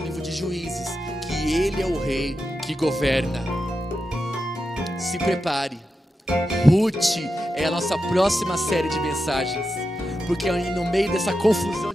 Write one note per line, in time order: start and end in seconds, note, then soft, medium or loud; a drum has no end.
0.00 0.58 D#2 medium
0.00 0.63 D#3 medium
0.00 0.63 F#3 medium
0.00 0.63 A#3 medium
0.00 0.63 F4 medium
0.00 0.19 A#4 medium
0.20 0.62 D#5 medium
0.43 high bongo medium
0.63 1.25 A#1 medium
0.63 0.84 F#3 medium
0.63 0.84 A#3 medium
0.63 0.84 F4 medium
0.63 0.85 A#4 medium
0.63 0.90 F5 medium
0.63 high bongo soft
0.63 claves medium
0.85 1.07 F4 medium
0.85 1.33 G#5 loud
0.85 muted nylon-string guitar stroke medium
0.85 high bongo medium
1.07 1.28 F#3 medium
1.07 1.28 A#3 medium
1.07 1.28 F4 medium
1.07 1.29 A#4 medium
1.07 high bongo soft
1.28 2.32 F1 loud
1.28 1.71 D#3 medium
1.28 1.72 F#3 soft
1.28 1.72 A#3 medium
1.28 1.71 F4 medium
1.28 1.72 F4 medium
1.28 1.51 F#5 medium
1.28 high bongo soft
1.28 low bongo medium
1.28 claves medium
1.52 1.64 G#5 loud
1.52 high bongo soft
1.72 2.37 C3 medium
1.72 2.37 D#3 medium
1.72 2.37 G#3 medium
1.72 2.38 C4 medium
1.72 1.94 F4 medium
1.72 2.37 F4 medium
1.72 high bongo medium
1.72 claves medium
1.95 2.37 C5 medium
2.17 high bongo medium
2.37 2.99 C2 medium
2.37 2.59 D#3 medium
2.37 2.59 G#3 medium
2.37 2.59 C4 medium
2.37 2.59 F4 medium
2.37 2.80 F4 medium
2.37 high bongo soft
2.60 muted nylon-string guitar stroke medium
2.60 high bongo medium
2.60 claves medium
2.81 3.01 D#3 medium
2.81 3.02 G#3 medium
2.81 3.03 C4 medium
2.81 3.02 F4 medium
2.81 3.24 C5 medium
2.81 high bongo soft
3.02 4.05 A#1 loud
3.02 3.45 D#3 medium
3.02 3.46 G#3 medium
3.02 3.46 C4 medium
3.02 3.46 F4 medium
3.02 high bongo soft
3.02 low bongo medium
3.25 3.67 A#4 medium
3.25 high bongo soft
3.46 4.33 F3 medium
3.46 4.11 A#3 medium
3.46 4.12 C4 medium
3.46 4.11 F4 medium
3.46 3.68 C6 loud
3.46 high bongo medium
3.46 claves medium
3.68 4.10 C5 medium
3.68 3.95 F5 medium
3.91 4.15 A#5 medium
3.91 high bongo medium
4.11 4.73 A#2 loud
4.11 4.32 A#3 medium
4.11 4.32 C4 medium
4.11 4.32 F4 medium
4.11 4.33 A#4 medium
4.11 4.38 C#6 loud
4.11 high bongo soft
4.11 claves medium
4.33 4.54 F4 medium
4.33 4.56 C6 medium
4.33 muted nylon-string guitar stroke medium
4.33 high bongo medium
4.55 4.76 A#3 medium
4.55 4.77 C4 medium
4.55 4.76 F4 medium
4.55 4.76 A#4 medium
4.55 4.82 A#5 medium
4.55 high bongo soft
4.76 5.17 F2 loud
4.76 5.19 F3 medium
4.76 5.20 A#3 medium
4.76 5.19 C4 medium
4.76 5.19 F4 medium
4.76 5.20 F4 medium
4.76 high bongo soft
4.76 low bongo medium
4.76 claves medium
4.81 5.01 G#5 medium
4.98 5.20 F#5 loud
4.98 high bongo soft
5.20 5.37 F2 loud
5.20 5.35 F3 loud
5.20 5.34 A3 loud
5.20 5.34 C4 loud
5.20 5.34 F4 medium
5.20 5.34 A4 medium
5.20 5.34 C5 medium
5.20 5.35 F5 loud
5.20 low bongo loud
5.20 claves loud
6.28 6.45 F2 loud
6.28 6.43 F3 loud
6.28 6.43 A3 loud
6.28 6.43 C4 medium
6.28 6.43 F4 medium
6.28 6.43 A4 loud
6.28 6.43 C5 loud
6.28 6.44 F5 loud
6.28 low bongo loud
6.28 claves loud
6.50 6.67 F2 loud
6.50 6.65 F3 loud
6.50 6.65 A3 loud
6.50 6.65 C4 medium
6.50 6.64 F4 loud
6.50 6.64 A4 loud
6.50 6.64 C5 medium
6.50 6.65 F5 medium
6.50 low bongo medium
6.50 claves loud
6.94 7.58 F3 medium
6.94 7.61 A#3 medium
6.94 7.60 C#4 medium
6.94 7.59 F4 medium
6.94 7.58 C5 medium
6.94 7.15 F5 loud
6.94 cowbell loud
6.94 claves medium
7.15 7.58 F5 medium
7.15 7.62 F5 loud
7.37 cowbell medium
7.58 8.20 F2 loud
7.58 7.80 A#3 medium
7.58 7.80 C#4 medium
7.58 7.80 F4 medium
7.58 7.80 C5 medium
7.58 7.81 A5 loud
7.58 cowbell medium
7.58 claves medium
7.81 8.02 A#4 medium
7.81 8.22 A#5 loud
7.81 muted nylon-string guitar stroke medium
7.81 cowbell loud
8.02 8.23 A#3 medium
8.02 8.24 C#4 medium
8.02 8.45 F4 medium
8.02 8.24 F4 medium
8.02 8.23 C5 medium
8.24 9.27 D#2 loud
8.24 8.66 A#3 medium
8.24 8.67 C#4 medium
8.24 8.68 F4 medium
8.24 8.68 C5 medium
8.24 8.72 C6 loud
8.24 cowbell medium
8.24 claves medium
8.46 8.67 F#4 medium
8.67 9.32 D#3 medium
8.67 9.34 A#3 medium
8.67 9.33 C#4 medium
8.67 8.89 D#4 medium
8.67 9.31 F#4 medium
8.67 9.37 A#5 loud
8.67 cowbell loud
8.67 claves medium
8.90 9.32 F#4 medium
8.90 cowbell medium
9.12 cowbell medium
9.32 9.94 A#1 loud
9.32 9.54 A#3 medium
9.32 9.54 C#4 medium
9.32 9.53 F#4 medium
9.32 9.75 D#5 medium
9.32 10.21 F#5 loud
9.32 cowbell medium
9.54 muted nylon-string guitar stroke medium
9.54 cowbell medium
9.54 claves medium
9.76 9.97 A#3 medium
9.76 9.97 C#4 medium
9.76 9.97 F#4 medium
9.76 10.19 A#4 medium
9.98 11.01 A#1 loud
9.98 10.41 D#3 medium
9.98 10.41 A#3 medium
9.98 10.41 C#4 medium
9.98 10.42 F#4 medium
9.98 cowbell medium
10.20 10.62 A#4 medium
10.41 11.06 F3 medium
10.41 11.08 A#3 medium
10.41 11.08 C#4 medium
10.41 11.07 F4 medium
10.41 11.06 C5 medium
10.41 10.63 F5 loud
10.41 cowbell loud
10.41 claves medium
10.63 11.06 F5 medium
10.63 11.05 F5 medium
10.86 cowbell medium
11.07 11.69 F2 loud
11.07 11.28 A#3 medium
11.07 11.28 C#4 medium
11.07 11.28 F4 medium
11.07 11.28 C5 medium
11.07 11.31 A5 loud
11.07 cowbell medium
11.07 claves medium
11.28 11.50 A#4 medium
11.28 11.76 A#5 loud
11.28 muted nylon-string guitar stroke medium
11.28 cowbell medium
11.51 11.72 A#3 medium
11.51 11.72 C#4 medium
11.51 11.91 F4 medium
11.51 11.72 F4 medium
11.51 11.72 C5 medium
11.72 11.91 D#2 loud
11.72 11.91 A#3 medium
11.72 11.91 C#4 medium
11.72 11.91 F4 medium
11.72 11.91 C5 medium
11.72 11.91 C6 loud
11.72 cowbell medium
11.72 claves medium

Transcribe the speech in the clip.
no livro de Juízes que Ele é o rei que governa se prepare. Ruth é a nossa próxima série de mensagens, porque no meio dessa confusão